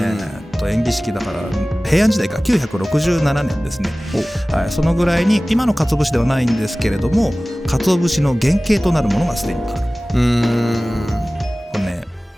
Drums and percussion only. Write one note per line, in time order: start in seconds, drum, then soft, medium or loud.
0.19 closed hi-hat medium
0.54 kick loud
0.54 closed hi-hat medium
0.72 closed hi-hat soft
0.85 kick medium
0.85 closed hi-hat medium
1.20 snare loud
1.20 closed hi-hat medium
1.52 kick medium
1.52 closed hi-hat medium
1.71 kick loud
1.85 kick medium
1.85 closed hi-hat medium
2.05 closed hi-hat medium
2.19 closed hi-hat medium
2.38 kick medium
2.53 snare loud
2.53 closed hi-hat loud
2.84 closed hi-hat medium
3.18 closed hi-hat medium
3.37 closed hi-hat medium
3.50 kick medium
3.50 closed hi-hat medium
3.84 snare loud
3.84 closed hi-hat medium
4.17 closed hi-hat medium
4.35 kick medium
4.49 kick loud
4.49 closed hi-hat loud
4.68 closed hi-hat medium
4.83 kick loud
4.83 closed hi-hat medium
5.03 snare soft
5.17 snare loud
5.17 closed hi-hat loud
5.48 closed hi-hat medium
5.82 kick loud
5.82 closed hi-hat medium
6.00 closed hi-hat soft
6.13 kick medium
6.13 closed hi-hat medium
6.47 snare medium
6.47 closed hi-hat medium
6.80 kick medium
6.80 closed hi-hat medium
6.99 kick medium
7.13 kick medium
7.13 closed hi-hat medium
7.32 closed hi-hat medium
7.46 closed hi-hat medium
7.65 kick medium
7.80 snare loud
7.80 closed hi-hat loud
8.11 closed hi-hat medium
8.45 closed hi-hat medium
8.64 closed hi-hat soft
8.77 kick medium
8.77 closed hi-hat medium
9.10 snare loud
9.10 closed hi-hat medium
9.44 closed hi-hat medium
9.76 kick medium
9.76 closed hi-hat medium
9.95 closed hi-hat medium
10.10 kick medium
10.10 closed hi-hat medium
10.43 snare loud
10.43 closed hi-hat loud
10.75 closed hi-hat medium
11.08 kick loud
11.08 closed hi-hat medium
11.27 closed hi-hat soft
11.40 kick medium
11.40 closed hi-hat medium
11.74 snare loud
11.74 closed hi-hat medium